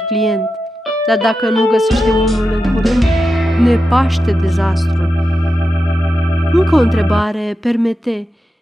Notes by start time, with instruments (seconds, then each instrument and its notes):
Already playing: clean electric guitar E5
0.86 clean electric guitar D5
1.21 clean electric guitar B4
1.56 clean electric guitar A4
1.89 sub bass F1, tonewheel organ D#4 F4 A4, clean electric guitar A4, kick, closed hi-hat
1.93 snare
2.28 closed hi-hat
2.63 sub bass F1, high tom
2.85 snare
3.01 sub bass E2, tonewheel organ D4 E4 G4, clean electric guitar E4, kick, crash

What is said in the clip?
client. Dar dacă nu găsește unul în curând, ne paște dezastrul. Încă o întrebare, permite.